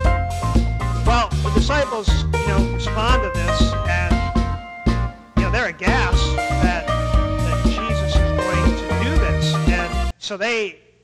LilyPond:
<<
  \new Staff \with { instrumentName = "Grand piano" } { \time 4/4 \key ees \major \tempo 4 = 119 f''2 r2 | r8 bes'4. c''8. ees''8. ees''8 | f''2 r4. bes'8~ | bes'8 f''4 ees''2 d''8 |
d''8 c''8 bes'8 bes'2 r8 | }
  \new Staff \with { instrumentName = "String section" } { \time 4/4 \key ees \major r1 | r1 | r1 | <ees' d''>1 |
<ees' ees''>2. <f' f''>4 | }
  \new Staff \with { instrumentName = "Clean electric guitar" } { \time 4/4 \key ees \major <c' ees' a' c''>16 r8 <c' ees' a' c''>16 r8 <aes d' g' c''>16 r16 <aes d' g' c''>16 r8 <aes d' g' c''>16 r16 <aes d' g' c''>16 <aes d' g' c''>16 r16 | <bes d' g' bes'>16 r8 <bes d' g' bes'>16 r8 <aes ees' g' c''>16 r16 <aes ees' g' c''>16 r8 <aes ees' g' c''>16 r16 <aes ees' g' c''>16 r8 | <c' ees' a' c''>8 <c' ees' a' c''>8 r8 <aes d' g' c''>8 r8 <aes d' g' c''>8 r8 <aes d' g' c''>8 | <bes ees' g' d''>16 r8 <bes ees' g' d''>16 r8 <bes ees' g' d''>16 r16 <bes ees' g' d''>16 r8 <bes ees' g' d''>16 r16 <bes ees' g' d''>16 r8 |
<bes f' g' d''>16 r8 <bes f' g' d''>16 r8 <bes f' g' d''>8 <bes f' g' d''>16 r8 <bes f' g' d''>16 r16 <bes f' g' d''>16 <bes f' g' d''>16 r16 | }
  \new Staff \with { instrumentName = "Fingered electric bass" } { \clef bass \time 4/4 \key ees \major f,,8. a,,16 a,,8 bes,,8. r16 d,8 c,8 r8 | ees,8. d,16 bes,,8 aes,,8. r16 aes,,8 g,,8 fes,,8 | f,,8 f,,8 r8 bes,,8 r8 bes,,8 r8 bes,,8 | c,8 r16 c,16 r8 bes,,8 g,,8 bes,,8 r8 d,8 |
ees,8 r16 ees,16 r8 f,8 r16 ees,16 ees8 r8 ces,8 | }
  \new DrumStaff \with { instrumentName = "Drums" } \drummode { \time 4/4 <hh bd>8 hho8 <hh bd sn>8 hho16 sn16 <hh bd>8 hho8 <hh bd sn>8 hho8 | <hh bd>8 hho8 <hh bd sn>8 hho16 sn16 <hh bd>8 hho8 <hh bd sn>8 hho8 | <cymc bd sn>8 <bd sn>8 r8 <bd sn>8 r8 <bd sn>8 r8 <cymc bd sn>8 | <hh bd>8 hho8 <hh bd sn>8 hho8 <hh bd>8 hho8 <hh bd sn>8 hho8 |
<hh bd>8 hho8 <hh bd sn>8 hho8 <hh bd>8 hho8 <hh bd sn>8 hho8 | }
>>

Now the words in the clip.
Well, the disciples, you know, respond to this and, you know, they're aghast that, that Jesus is going to do this. And so they,